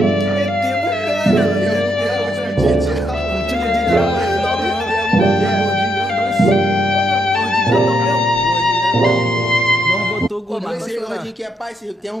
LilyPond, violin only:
\new Staff \with { instrumentName = "Violin" } { \time 6/8 \key g \dorian \tempo 4. = 47 d''8 f''8 e''8 d''4. | r8 e''8 f''8 g''4 a''8 | g''4 f''8 g''4 a''8 | bes''4. c'''4. | }